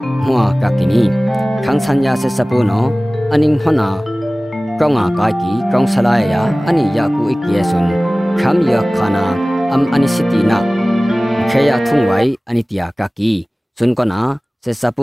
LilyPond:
<<
  \new Staff \with { instrumentName = "Marimba" } { \time 4/4 \key f \major \tempo 4 = 98 << { bes''16 a''16 d''8. c''8. g''8. f''8. a''8~ | a''16 f''16 bes'8. a'8. e''8. d''8. f''8~ | f''16 d'''16 g''8. f''8. a''8. g''8. bes''8~ | bes''16 g''16 f''8 c'''8. r16 f''8 d'''8. c'''8 d'''16~ |
d'''16 c''16 bes'8 f''8. r8. g''8. f''8 g''16 | } \\ { c'8 r8 c''8 r16 c''8 r16 g'8 r16 c'8 r16 | a8 r8 a'8 r16 a'8 r16 e'8 r16 a8 r16 | f'8 r8 f''8 r16 f''16 r8 d'8 r16 d'8 r16 | f'8 r16 c''8 r16 f'8 c''8 r16 f''8 r16 f''8 |
r8. f'8 r16 bes8 f'8 r16 bes'8 r16 bes'8 | } >> }
  \new Staff \with { instrumentName = "Marimba" } { \clef bass \time 4/4 \key f \major c1 | a,1 | f2 d2 | f1 |
bes1 | }
  \new Staff \with { instrumentName = "String section" } { \time 4/4 \key f \major r1 | r1 | r1 | <f c' a'>1 |
<bes, f' d''>1 | }
  \new Staff \with { instrumentName = "Cello" } { \clef bass \time 4/4 \key f \major r4 g4 a8 g4 r8 | r1 | r4 g4 a8 d4 r8 | f4 g4 a4 c'8. r16 |
f4 g4 a4 bes8. r16 | }
>>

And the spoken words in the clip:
hwa ka kini khang san ya se sapu no aning hona kronga kai ki kong sela ya ani ya ku ekye sun kham ya khana am ani siti na kheya thung wai ani tia ka ki sun